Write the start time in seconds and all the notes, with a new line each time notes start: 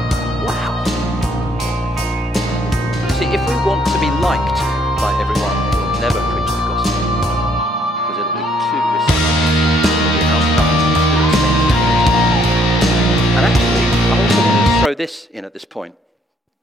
Already playing: A#3 D#5
0.10 A#1 A#2, kick, closed hi-hat
0.48 A#1 F3, closed hi-hat
0.85 A#1 F3, snare, closed hi-hat
1.21 A#1 D#4, kick, closed hi-hat
1.59 A#1 G#3, closed hi-hat
1.97 A#1 D#4, closed hi-hat
2.34 A#1 F3, snare, closed hi-hat
2.72 A#1 D#4, kick, closed hi-hat
2.92 snare
3.03 F4
3.09 C2 C3 G4, kick, closed hi-hat
3.47 C2 D#3 A#4, closed hi-hat
3.85 C2 D#3, snare, closed hi-hat
4.23 C2 C4 A#4, kick, closed hi-hat
4.59 C2 A#3 C5, closed hi-hat
4.97 C2 C4, closed hi-hat
5.35 C2 D#3 D5, snare, closed hi-hat
5.71 A#1 A#2, kick, closed hi-hat
5.93 snare
6.09 A#1 A#2 D5, kick, closed hi-hat
6.47 A#1 F3, closed hi-hat
6.84 A#1 A#2, snare, closed hi-hat
7.22 A#1 G#3, kick, closed hi-hat
7.59 F3
7.97 G#3
8.34 A#2 A#4
8.71 G#3
9.08 D#2 D#3 A#3 D#4 G4 A#4 F5, kick, crash
9.46 crash
9.83 D#2 D#5, snare, crash
10.21 D#2, crash
10.40 snare
10.58 D#2 D5, kick, crash
10.78 snare
10.95 D#2 D#3 A#3 D#4, crash
11.16 C5
11.33 C2 D#3 A#3 D#4, snare, crash
11.70 A#1 A#2 F3 C4 F4 A#4, kick, crash
11.74 A#3
12.06 A#1, kick, crash
12.43 A#1, crash
12.81 A#1, snare, crash
13.18 A#1, crash
13.55 A#1 A#2 F3 A#3, kick, crash
13.75 snare
13.92 A#1 F3 A#3, crash
13.97 A#2
14.28 G#2 A#2 F3 A#3 A#4, snare, crash
14.66 A#1, kick, crash